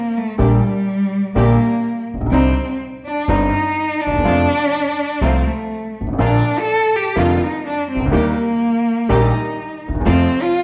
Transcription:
Already playing: cello A#3
0.17 cello A3
0.38 upright piano A#1 A#2 D3 G3 A#3 G4, upright bass A#1, cello G3, string section A#3 D4 G4
1.35 upright piano A#1 A#2 D3 G3 A#3 G4, upright bass A#1, string section A#3 D4 G4, cello A#3
2.14 upright bass A1, upright piano A1
2.21 upright piano A#1, upright bass A#1
2.26 upright bass B1, upright piano B1
2.31 upright bass C2, upright piano C2 C3 D3 G3 C4 D#4, cello C4, string section C4 D4 D#4
3.06 cello D4
3.28 upright bass G1, upright piano G1 G2 D3 G3 C4 D#4, string section C4 D4 D#4, cello D#4
4.01 cello D4
4.07 upright bass D2, upright piano D2
4.12 upright bass D#2, upright piano D#2
4.18 upright bass E2, upright piano E2
4.24 upright bass F2, upright piano F2 C3 F3 A3 F4, string section A3 C4 F4
5.21 upright bass C2, upright piano C2 C3 F3 A3 F4, string section A3 C4 F4, cello C4
5.47 cello A3
6.01 upright piano G1, upright bass G1
6.07 upright bass G#1, upright piano G#1
6.13 upright bass A1, upright piano A1
6.18 upright piano A#1 A#2 D3 F3 A#3 F4, upright bass A#1, string section A#3 D4 F4
6.23 cello D4
6.59 cello A4
6.96 cello G4
7.16 upright piano F1 F2 D3 F3 A#3 F4, upright bass F1, string section A#3 D4 F4
7.20 cello F4
7.44 cello D#4
7.67 cello D4
7.91 upright piano C2, cello C4
7.96 upright bass C2, upright piano C#2
8.02 upright bass C#2
8.06 upright piano D2, upright bass D2
8.11 upright piano D#2 D#3 G3 A#3 G4, upright bass D#2, string section A#3 D#4 G4, cello A#3
9.09 upright piano A#1 A#2 D#3 G3 A#3 G4, upright bass A#1, string section A#3 D#4 G4, cello D#4
9.88 upright piano D2, upright bass D2
9.95 upright piano D#2, upright bass D#2
10.00 upright piano E2, upright bass E2
10.06 upright piano F2 C3 F3 A3 F4, upright bass F2, string section A3 C4 F4, cello C4
10.42 cello F4

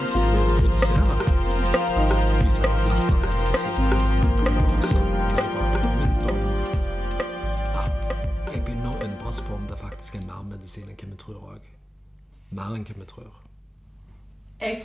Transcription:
Already playing: string section F3 F4 A#4 C5, upright piano G#3 A#3 C4 D4 D#4 G4, synth texture F5
0.14 sub bass G#1, upright piano F4, open hi-hat
0.34 upright piano G#4, closed hi-hat
0.59 kick, open hi-hat
0.74 closed hi-hat
0.82 cross-stick, closed hi-hat
0.96 kick
1.05 string section G5, open hi-hat
1.20 cross-stick, closed hi-hat
1.27 sub bass F1, kick, closed hi-hat
1.51 open hi-hat
1.65 closed hi-hat
1.74 cross-stick, closed hi-hat
1.95 sub bass G#1, upright piano D#4, open hi-hat
2.11 cross-stick
2.19 closed hi-hat
2.41 kick, open hi-hat
2.56 closed hi-hat
2.64 cross-stick, closed hi-hat
2.87 open hi-hat
3.01 closed hi-hat
3.09 sub bass F1, kick, closed hi-hat
3.23 cross-stick
3.32 open hi-hat
3.46 closed hi-hat
3.54 cross-stick, closed hi-hat
3.76 sub bass G#1, upright piano C4, open hi-hat
3.92 cross-stick, closed hi-hat
4.00 closed hi-hat
4.22 upright piano A#3, kick, open hi-hat
4.38 closed hi-hat
4.42 upright piano D4
4.46 cross-stick, closed hi-hat
4.56 upright piano D#4, kick
4.69 open hi-hat
4.84 cross-stick, closed hi-hat
4.91 sub bass F1, upright piano G3, synth texture D5, kick, closed hi-hat
5.30 closed hi-hat
5.38 cross-stick, closed hi-hat
5.50 string section D5
5.60 sub bass G#1
5.75 cross-stick, closed hi-hat
5.83 upright piano A#3, closed hi-hat
6.02 upright piano D4, kick
6.16 upright piano F4
6.20 closed hi-hat
6.27 upright piano G3, cross-stick, closed hi-hat
6.66 closed hi-hat
6.73 sub bass F1, kick, closed hi-hat
7.11 closed hi-hat
7.20 cross-stick, closed hi-hat
7.42 sub bass G#1
7.57 closed hi-hat
7.65 closed hi-hat
7.87 kick
8.02 closed hi-hat
8.10 cross-stick, closed hi-hat
8.24 kick
8.47 cross-stick, closed hi-hat
8.55 sub bass F1, upright piano A#3, kick, closed hi-hat
8.92 closed hi-hat
9.01 cross-stick, closed hi-hat
9.24 sub bass G#1
9.35 string section C5, cross-stick, closed hi-hat
9.46 closed hi-hat
9.69 kick
9.84 closed hi-hat
9.92 cross-stick, closed hi-hat
10.29 closed hi-hat
10.37 sub bass F1, kick, closed hi-hat
10.74 closed hi-hat
10.82 cross-stick, closed hi-hat
11.06 sub bass G#1
11.20 closed hi-hat
11.28 closed hi-hat
11.51 upright piano F4, kick
11.65 closed hi-hat
11.71 upright piano G#4, cross-stick, closed hi-hat
11.88 kick
11.96 sub bass C2
12.11 cross-stick, closed hi-hat

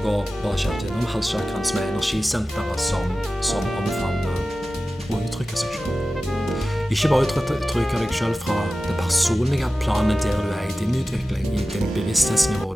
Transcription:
Already playing: upright bass G1, trombone D3, trumpet A#4
0.16 trombone D3, trumpet A#4
0.26 trombone A#2, hi-hat pedal, ride
0.31 trumpet G4
0.40 upright bass A1
0.51 upright bass F#1
0.64 upright bass A#1, trombone C3, upright piano F3 A#3 D#4 A4 C5, ride
0.70 trumpet A4
0.88 trombone A2, trumpet F4, kick, ride
1.01 hi-hat pedal
1.25 trombone A#2, trumpet G4
1.38 upright bass G1, upright piano A#3 D#4 A4 D5 F5, ride
1.75 upright piano G3 C4 F4 A#4 D5, hi-hat pedal, ride
1.99 ride
2.12 upright bass D2, ride
2.49 trombone F3, trumpet C5, cross-stick, hi-hat pedal, ride
2.74 trombone D3, trumpet A#4, ride
2.87 upright bass G1, ride
3.06 trombone C3, trumpet A4
3.12 trombone D3, trumpet A#4
3.23 trombone A#2, trumpet G4, hi-hat pedal, ride
3.48 upright piano A#3 D#4 A4 D5 F5
3.62 upright bass A#1, trombone A#2, trumpet G4, ride
3.86 upright piano G3 C4 F4 A4 D5, trombone A3, trumpet F5, snare, ride
3.98 upright bass F#1, hi-hat pedal
4.23 trombone D3, trumpet A#4, ride
4.36 upright bass D2, ride
4.49 snare
4.62 snare
4.74 upright bass F#1, hi-hat pedal, ride
4.87 snare
4.99 snare
5.11 upright bass A#1, upright piano A#3 D#4 A4 D5 F5, ride
5.48 trombone F3, cross-stick, hi-hat pedal, ride
5.54 trumpet D5
5.61 snare
5.73 trombone D#3, muted upright bass stroke, snare, ride
5.77 trumpet C5
5.85 upright bass F1, upright piano G3 C4 F4 A#4 D5, ride
6.14 trombone D#3, trumpet C5
6.23 upright bass F#1, trombone C3, trumpet G#4, hi-hat pedal, ride
6.47 upright piano F3 A#3 D#4 G#4 A#4, ride
6.61 upright bass G#1, trombone D#3, ride
6.65 trumpet A#4
6.98 trombone G3, trumpet D#5, cross-stick, hi-hat pedal, ride
7.22 trombone F3, trumpet D5, snare
7.36 upright bass C2, ride
7.60 trombone F3, trumpet D5
7.72 trombone C3, trumpet G#4, hi-hat pedal, ride
7.96 muted upright bass stroke, snare, ride
8.09 upright bass F2, trombone D#3, trumpet A#4, ride
8.46 trombone D#3, upright piano F3 A#3 D#4 G#4 C5, trumpet C5, cross-stick, hi-hat pedal, ride
8.71 trombone D#3, trumpet A#4, ride
8.84 upright bass F2, ride
9.08 trombone D3, trumpet A#4
9.21 trombone G#2, trumpet F4, hi-hat pedal, ride
9.44 trombone G2, trumpet D#4, snare
9.57 upright bass C2, ride
9.95 upright piano G4 G#4 C5 D5 D#5, cross-stick, hi-hat pedal, ride
10.19 ride
10.32 upright bass F2, ride
10.70 hi-hat pedal, ride
10.93 ride
11.06 upright bass C2, ride
11.43 upright piano G3 C4 F4 A#4 D5, hi-hat pedal
11.56 snare
11.68 muted upright bass stroke, snare
11.80 upright bass F2, upright piano F3 G#3 A#3 D#4 C5, kick, crash
12.18 upright bass D2, trombone C3, snare, hi-hat pedal, ride
12.24 trumpet G4
12.42 kick
12.55 upright bass D#2, trombone C3, ride
12.60 trumpet G#4

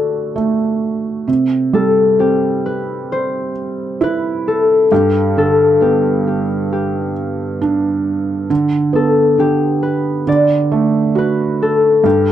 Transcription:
Already playing: felt piano D3 A3 F#4, harp A4 B4 D5 E5
0.36 felt piano A3
1.28 felt piano C3
1.73 felt piano G3, harp A4
2.19 felt piano C4, harp G4
2.66 harp B4
3.12 harp C5
4.01 felt piano E4, harp B4
4.48 harp A4
4.92 felt piano G2, harp G4
5.37 felt piano D3, harp A4
5.81 felt piano B3, harp G4
6.27 harp G4
6.73 harp G4
7.62 felt piano D4
8.50 felt piano D3
8.93 felt piano B3, harp A4
9.38 felt piano D3, harp G4
9.83 harp B4
10.27 felt piano D3, harp D5
10.72 felt piano A3
11.15 felt piano F#4, harp B4
11.62 harp A4
12.03 felt piano G2, harp G4

